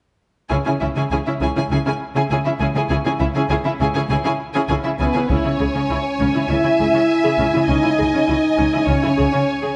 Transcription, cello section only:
0.51 C#3
0.67 C#3
0.81 C#3
0.96 C#3
1.12 C#3
1.26 C#3
1.41 C#3
1.56 C#3
1.71 C#3
1.85 C#3
2.15 C#3
2.31 C#3
2.45 C#3
2.60 C#3
2.74 C#3
2.89 C#3
3.04 C#3
3.19 C#3
3.34 C#3
3.48 C#3
3.64 C#3
3.79 C#3
3.94 C#3
4.09 C#3
4.24 C#3
4.54 C#3
4.69 C#3
4.84 C#3
4.99 C#3
5.15 C#3
5.29 C#3
5.45 C#3
5.59 C#3
5.75 C#3
5.90 C#3
6.20 C#3
6.36 C#3
6.50 C#3
6.65 C#3
6.79 C#3
6.94 C#3
7.24 C#3
7.39 C#3
7.55 C#3
7.69 C#3
7.85 C#3
7.99 C#3
8.14 C#3
8.29 C#3
8.59 C#3
8.75 C#3
8.89 C#3
9.04 C#3
9.18 C#3
9.34 C#3
9.63 C#3

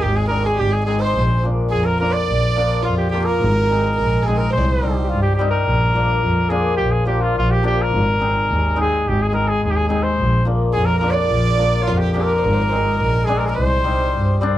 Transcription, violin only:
0.02 G4
0.16 G#4
0.29 A#4
0.46 G#4
0.57 G4
0.71 G#4
0.84 G#4
0.98 C5
1.69 G#4
1.83 A#4
2.00 A#4
2.11 D5
2.82 F4
3.11 G4
3.23 A#4
3.97 A#4
4.22 G#4
4.36 A#4
4.50 C5
4.57 D5
4.64 C5
10.73 G#4
10.87 A#4
11.14 D5
11.87 F4
12.02 G4
12.16 G4
12.29 A#4
12.38 C5
12.44 A#4
12.53 C5
12.62 A#4
12.69 C5
12.76 A#4
13.01 A#4
13.27 G#4
13.40 A#4
13.50 A#4
13.55 C5

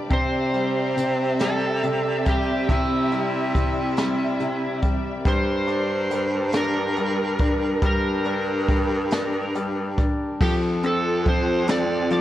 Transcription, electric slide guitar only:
0.13 C5
1.42 A4
2.29 G4
2.71 E4
5.28 C5
6.57 A#4
7.86 A#4
10.43 G4
10.86 A4
11.28 C5
11.70 D5
12.13 D5

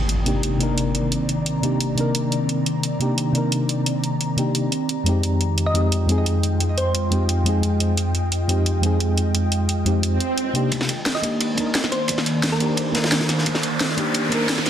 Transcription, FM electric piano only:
0.25 C3 A#3 D4 D#4 G4
0.58 C3 A#3 D4
0.62 D#4 A#4
1.62 C3 A#3 D4 D#4 G4
1.95 C3 A#3 D4
1.99 D#4 A#4
2.99 C3 A#3 D4 D#4 G4
3.32 C3 A#3 D4
3.36 D#4 A#4
4.36 C3 A#3 D4 D#4 G4
5.04 F2 G#3 C4
5.08 D#4 G4
5.73 F2 G#3 C4 D#4 G4
6.06 F2 G#3 C4
6.10 D#4 G#4
7.10 F2 G#3 C4 D#4 G4
7.43 F2 G#3 C4
7.48 D#4 G#4
8.48 F2 G#3 C4 D#4 G4
8.81 F2 G#3 C4
8.85 D#4 G#4
9.85 F2 G#3 C4 D#4 G4
10.53 C3 A#3 D4 D#4 G4
11.22 A#3 D4 D#4 G4
11.55 A#3 D4 D#4
11.61 A#4
12.59 A#3 D4 D#4 G4
12.92 A#3 D4 D#4
12.97 A#4
13.96 A#3 D4 D#4 G4
14.29 A#3 D4 D#4
14.35 A#4

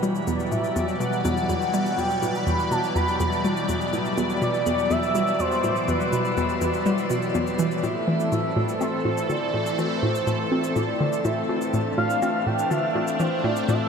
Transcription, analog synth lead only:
0.52 E5
1.00 F#5
1.25 F#5
1.98 G5
2.35 B5
2.71 A5
2.96 B5
4.42 D5
4.91 E5
5.40 C5
5.88 B4
7.83 E5
8.81 C5
9.30 D5
9.79 C5
10.76 D5
11.25 E5
11.98 F5
12.46 G5
12.71 E5
13.20 C5
13.44 D5
13.68 E5

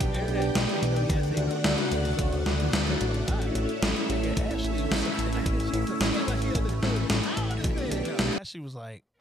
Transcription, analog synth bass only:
0.01 B1
0.14 B1
0.28 B1
0.55 B1
0.82 B1
1.10 D2
1.37 D2
1.64 D2
1.92 D2
2.19 D2
2.33 D2
2.46 D2
2.73 D2
3.01 A1
3.28 A1
3.55 A1
3.82 A1
4.10 A1
4.37 A1
4.51 A1
4.64 A1
4.91 A1
5.19 A1
5.46 A1
5.73 A1
6.01 A1
6.28 A1
6.55 A1
6.69 A1
6.82 A1
7.10 A1
7.37 A1
7.64 B1
7.92 B1
8.19 B1

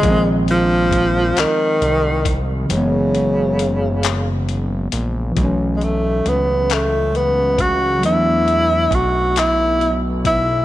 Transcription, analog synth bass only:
0.04 A#1
1.37 C2
1.82 C2
2.71 F#1
4.93 A#1
5.37 B1
6.26 C#2
8.04 E2
8.91 B1

